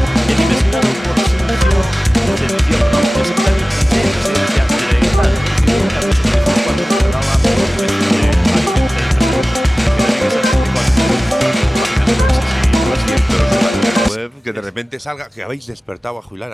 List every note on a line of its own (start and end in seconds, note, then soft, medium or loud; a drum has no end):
0.07 0.52 C2 medium
0.07 closed hi-hat soft
0.16 snare loud
0.16 ride medium
0.29 snare medium
0.29 closed hi-hat medium
0.29 ride medium
0.38 0.49 E4 medium
0.38 snare loud
0.38 closed hi-hat medium
0.38 ride medium
0.51 0.57 C3 medium
0.51 0.59 C4 loud
0.51 snare medium
0.51 closed hi-hat soft
0.60 0.69 A#1 loud
0.60 kick loud
0.60 ride medium
0.73 0.82 C4 loud
0.73 closed hi-hat medium
0.82 0.91 C3 loud
0.82 snare loud
0.82 closed hi-hat medium
0.82 ride medium
0.95 closed hi-hat soft
1.04 1.13 C2 medium
1.04 ride medium
1.17 1.26 G4 medium
1.17 snare loud
1.17 closed hi-hat medium
1.17 ride medium
1.26 kick loud
1.26 closed hi-hat medium
1.26 ride medium
1.39 1.66 C2 medium
1.39 closed hi-hat soft
1.49 1.55 A#3 loud
1.49 ride medium
1.61 1.70 C5 loud
1.61 kick loud
1.61 closed hi-hat medium
1.61 ride medium
1.71 1.79 G1 medium
1.71 1.81 G3 medium
1.71 kick loud
1.71 closed hi-hat medium
1.71 ride medium
1.83 2.29 G1 medium
1.83 closed hi-hat soft
1.93 ride medium
2.05 kick medium
2.05 closed hi-hat medium
2.15 2.25 A#3 medium
2.15 snare loud
2.15 closed hi-hat medium
2.15 ride medium
2.27 2.34 G2 medium
2.27 2.35 G3 loud
2.27 closed hi-hat soft
2.37 2.45 F1 medium
2.37 ride medium
2.49 2.58 G3 loud
2.49 closed hi-hat medium
2.49 ride soft
2.59 muted picked electric bass stroke soft
2.59 kick loud
2.59 closed hi-hat medium
2.59 ride medium
2.71 2.94 G1 medium
2.71 snare medium
2.71 closed hi-hat soft
2.80 2.91 D5 medium
2.80 kick medium
2.80 ride medium
2.93 3.00 G2 medium
2.93 3.03 D4 medium
2.93 3.00 D5 medium
2.93 snare soft
2.93 closed hi-hat medium
3.03 3.11 D5 medium
3.03 snare loud
3.03 closed hi-hat medium
3.03 ride medium
3.15 3.22 D2 medium
3.15 3.22 C5 medium
3.15 closed hi-hat soft
3.24 3.31 F3 loud
3.24 3.33 C5 medium
3.24 ride medium
3.37 3.46 G4 loud
3.37 snare medium
3.37 closed hi-hat medium
3.47 3.55 G1 loud
3.47 3.58 G3 medium
3.47 kick loud
3.47 closed hi-hat medium
3.47 ride medium
3.59 4.05 G1 medium
3.59 closed hi-hat soft
3.70 open hi-hat medium
3.81 kick loud
3.81 closed hi-hat medium
3.91 4.02 A#3 medium
3.91 snare loud
3.91 closed hi-hat medium
3.91 ride medium
4.03 4.10 G2 medium
4.03 4.12 G3 loud
4.03 snare medium
4.03 closed hi-hat soft
4.13 4.21 F1 loud
4.13 ride medium
4.25 4.35 G3 loud
4.25 4.31 D5 medium
4.25 closed hi-hat medium
4.35 4.44 G2 loud
4.35 4.43 D5 medium
4.35 closed hi-hat medium
4.35 ride medium
4.47 snare soft
4.47 closed hi-hat soft
4.57 4.65 G1 medium
4.57 kick medium
4.57 ride medium
4.69 4.79 D4 medium
4.69 snare medium
4.69 closed hi-hat medium
4.79 closed hi-hat medium
4.79 ride medium
4.91 5.18 G1 medium
4.91 kick loud
4.91 closed hi-hat soft
5.01 5.08 F3 loud
5.01 snare loud
5.01 ride medium
5.13 5.23 G4 loud
5.13 kick loud
5.13 closed hi-hat medium
5.23 5.32 G1 loud
5.23 5.34 G3 loud
5.23 kick loud
5.23 closed hi-hat medium
5.23 ride medium
5.36 5.81 G1 medium
5.36 closed hi-hat soft
5.46 ride medium
5.58 kick loud
5.58 closed hi-hat medium
5.67 5.78 A#3 medium
5.67 snare loud
5.67 closed hi-hat medium
5.67 ride medium
5.80 5.86 G2 medium
5.80 5.88 G3 loud
5.80 closed hi-hat soft
5.90 5.98 F1 medium
5.90 ride medium
6.01 6.11 G3 loud
6.01 closed hi-hat medium
6.01 ride soft
6.12 muted picked electric bass stroke soft
6.12 kick loud
6.12 closed hi-hat medium
6.12 ride medium
6.24 6.48 G1 medium
6.24 snare medium
6.24 closed hi-hat soft
6.33 6.44 D5 medium
6.33 kick loud
6.33 ride medium
6.46 6.53 G2 medium
6.46 6.55 D4 medium
6.46 6.52 D5 medium
6.46 snare medium
6.46 closed hi-hat medium
6.55 6.64 D5 medium
6.55 snare loud
6.55 closed hi-hat medium
6.55 ride medium
6.68 6.75 D2 medium
6.68 closed hi-hat soft
6.78 6.84 F3 loud
6.78 ride medium
6.90 6.99 G4 loud
6.90 6.99 D5 medium
6.90 snare medium
6.90 closed hi-hat medium
7.00 7.08 G1 loud
7.00 7.11 G3 loud
7.00 kick loud
7.00 closed hi-hat medium
7.00 ride medium
7.12 7.58 G1 medium
7.12 closed hi-hat soft
7.22 open hi-hat medium
7.34 kick medium
7.34 closed hi-hat medium
7.44 7.55 A#3 medium
7.44 7.52 C5 medium
7.44 snare loud
7.44 closed hi-hat medium
7.44 ride medium
7.56 7.63 G2 medium
7.56 7.65 G3 loud
7.56 7.63 C5 medium
7.56 snare medium
7.56 closed hi-hat soft
7.66 7.74 F1 medium
7.66 ride medium
7.78 7.88 G3 loud
7.78 closed hi-hat medium
7.88 8.24 G2 loud
7.88 closed hi-hat medium
7.88 ride medium
8.01 snare soft
8.01 closed hi-hat soft
8.10 snare loud
8.10 ride medium
8.22 8.29 E2 medium
8.22 8.32 D4 medium
8.22 kick medium
8.22 closed hi-hat medium
8.32 8.54 F2 medium
8.32 kick loud
8.32 closed hi-hat soft
8.32 ride medium
8.45 snare loud
8.45 closed hi-hat soft
8.45 ride medium
8.54 8.63 D2 medium
8.54 8.61 F3 loud
8.54 snare loud
8.54 ride medium
8.67 8.75 G4 loud
8.67 closed hi-hat medium
8.76 8.84 C2 loud
8.76 8.87 C4 loud
8.76 kick loud
8.76 closed hi-hat soft
8.76 ride medium
8.89 9.35 C2 medium
8.89 closed hi-hat soft
8.98 ride medium
9.11 kick loud
9.11 closed hi-hat medium
9.20 9.31 E4 medium
9.20 snare loud
9.20 closed hi-hat soft
9.20 ride medium
9.33 9.39 C3 medium
9.33 9.41 C4 loud
9.33 closed hi-hat soft
9.43 9.51 A#1 loud
9.43 ride medium
9.55 9.64 C4 loud
9.55 closed hi-hat medium
9.55 ride soft
9.65 muted picked electric bass stroke soft
9.65 kick loud
9.65 closed hi-hat medium
9.65 ride medium
9.77 10.01 C2 medium
9.77 snare medium
9.77 closed hi-hat soft
9.87 9.97 D5 medium
9.87 kick loud
9.87 ride medium
9.99 10.06 C3 medium
9.99 10.08 G4 medium
9.99 10.05 D5 medium
9.99 snare medium
9.99 closed hi-hat medium
10.09 10.17 D5 medium
10.09 snare loud
10.09 closed hi-hat soft
10.09 ride loud
10.21 10.28 G2 medium
10.21 10.27 C5 medium
10.21 closed hi-hat soft
10.30 10.37 A#3 loud
10.30 10.39 C5 medium
10.30 ride medium
10.43 10.52 C5 loud
10.43 snare medium
10.43 closed hi-hat medium
10.53 10.61 C2 medium
10.53 10.64 C4 loud
10.53 kick loud
10.53 closed hi-hat medium
10.53 ride medium
10.65 11.11 C2 medium
10.65 closed hi-hat soft
10.76 open hi-hat medium
10.87 kick medium
10.87 closed hi-hat medium
10.97 11.08 E4 medium
10.97 snare loud
10.97 closed hi-hat soft
10.97 ride medium
11.09 11.16 C3 medium
11.09 11.18 C4 loud
11.09 snare medium
11.09 closed hi-hat soft
11.19 11.27 A#1 medium
11.19 ride medium
11.31 11.40 C4 loud
11.31 11.38 D5 medium
11.31 closed hi-hat medium
11.41 11.49 C3 loud
11.41 11.49 D5 medium
11.41 closed hi-hat medium
11.41 ride medium
11.53 snare soft
11.53 closed hi-hat soft
11.63 11.71 C2 medium
11.63 kick medium
11.63 ride medium
11.75 11.85 G4 medium
11.75 snare medium
11.75 closed hi-hat medium
11.85 closed hi-hat medium
11.85 ride loud
11.96 12.24 C2 medium
11.96 kick loud
11.96 closed hi-hat soft
12.07 12.13 A#3 loud
12.07 snare loud
12.07 ride medium
12.19 12.28 C5 loud
12.19 kick medium
12.19 closed hi-hat medium
12.29 12.37 C2 loud
12.29 12.40 C4 loud
12.29 kick loud
12.29 closed hi-hat medium
12.29 ride medium
12.41 12.87 C2 medium
12.41 closed hi-hat soft
12.51 ride medium
12.64 kick medium
12.64 closed hi-hat medium
12.73 12.84 E4 medium
12.73 snare loud
12.73 closed hi-hat medium
12.73 ride medium
12.86 12.92 C3 medium
12.86 12.94 C4 loud
12.86 closed hi-hat soft
12.95 13.04 A#1 loud
12.95 ride medium
13.07 13.17 C4 loud
13.07 closed hi-hat medium
13.07 ride soft
13.17 muted picked electric bass stroke soft
13.17 kick loud
13.17 closed hi-hat medium
13.17 ride medium
13.29 13.53 C2 medium
13.29 snare soft
13.29 closed hi-hat soft
13.39 13.50 D5 medium
13.39 kick loud
13.39 ride medium
13.51 13.58 C3 medium
13.51 13.61 G4 medium
13.51 13.58 D5 loud
13.51 snare soft
13.51 closed hi-hat medium
13.61 13.70 D5 medium
13.61 snare loud
13.61 closed hi-hat medium
13.61 ride medium
13.74 13.80 G2 medium
13.74 closed hi-hat soft
13.82 13.90 A#3 loud
13.82 snare loud
13.82 ride medium
13.95 14.05 C5 loud
13.95 14.05 D5 loud
13.95 snare loud
13.95 closed hi-hat medium
13.95 ride medium
14.05 14.08 C2 loud
14.05 closed hi-hat medium
14.05 ride medium